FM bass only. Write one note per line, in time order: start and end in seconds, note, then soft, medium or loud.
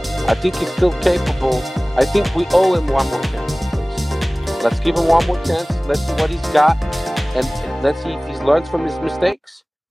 0.04 0.60 G1 loud
1.03 1.11 C2 medium
1.16 1.46 C2 medium
1.52 1.61 G1 loud
2.01 2.56 G1 loud
2.88 2.96 G1 loud
2.99 3.08 C2 loud
3.49 3.57 G1 medium
3.62 3.69 C2 loud
3.73 3.82 G1 medium
3.98 4.53 D2 loud
4.96 5.05 G1 medium
5.09 5.39 G1 medium
5.45 5.54 F2 loud
5.95 6.50 C2 loud
6.82 6.89 C2 loud
6.93 7.02 F1 medium
7.42 7.51 D#1 medium
7.55 7.63 D#1 loud
7.67 9.32 C2 medium